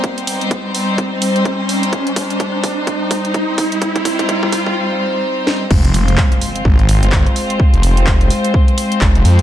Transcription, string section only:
X:1
M:4/4
L:1/8
Q:"Swing 16ths" 1/4=127
K:Fm
V:1 name="String section"
[G,CEc]8- | [G,CEc]8- | [G,CEc]8 | [A,CFc]8- |
[A,CFc]8 |]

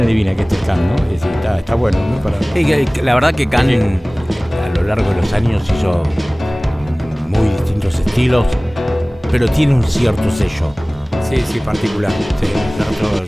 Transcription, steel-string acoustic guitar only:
X:1
M:4/4
L:1/8
Q:1/4=127
K:Dmix
V:1 name="Steel-string acoustic guitar" clef=bass
[E,,B,,] [E,,B,,] [E,,B,,] [E,,B,,G,] B,, [E,,B,,G,] [E,,B,,] [E,,B,,] | [D,F,A,] [D,F,] [D,F,] [D,F,A,] F, [D,F,] [D,F,] [E,,B,,E,] | [E,,B,,] [E,,B,,] [E,,B,,] [E,,B,,E,] [E,,B,,] [E,,B,,E,] [E,,B,,] [E,,B,,] | [D,F,A,] [D,F,] [D,F,] [D,F,A,] [D,F,] [D,F,] [D,F,] [E,,B,,E,] |
[E,,B,,] [E,,B,,] [E,,B,,] [E,,B,,E,] [E,,B,,] [E,,B,,E,] [E,,B,,] [E,,B,,] | [D,F,A,] [D,F,] [D,F,] [D,F,A,] [D,F,] [D,F,] [D,F,] [D,F,A,] | [D,F,] [D,F,] [D,F,] [D,F,A,] [D,F,] [D,F,A,] [D,F,] [D,F,] |]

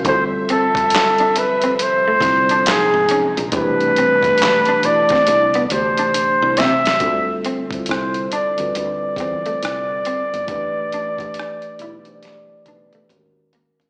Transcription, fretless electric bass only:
X:1
M:4/4
L:1/16
Q:"Swing 16ths" 1/4=69
K:Ddor
V:1 name="Fretless electric bass" clef=bass
D,,6- D,, z3 C,,2 _B,,, _A,,, z B,,, | C,,6- C,, z C,,2 D,,2 z C,, C,2 | D,,4 C,,2 z D,, D,,2 E,, z C,,2 z G,,, | A,,,2 A,,,4 B,,,4 B,,,2 _E,,4 |]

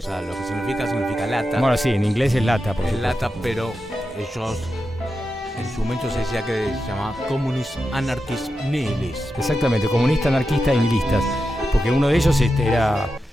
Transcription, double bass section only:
X:1
M:4/4
L:1/8
Q:1/4=109
K:G
V:1 name="Double bass section" clef=bass
z8 | G,,,2 z2 F,,,2 z2 | E,,,2 z6 | C,,2 z2 C,,2 z2 |
B,,,2 z6 | C,,2 z2 ^C,,2 z2 |]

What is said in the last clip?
sea, lo que significa, significa lata. bueno, sí, en inglés es lata, por Es supuesto. lata, pero ellos en su momento se decía que se llamaba Communist Anarchist Nihilist. Exactamente, comunistas, anarquistas y nihilistas. Porque uno de ellos este, era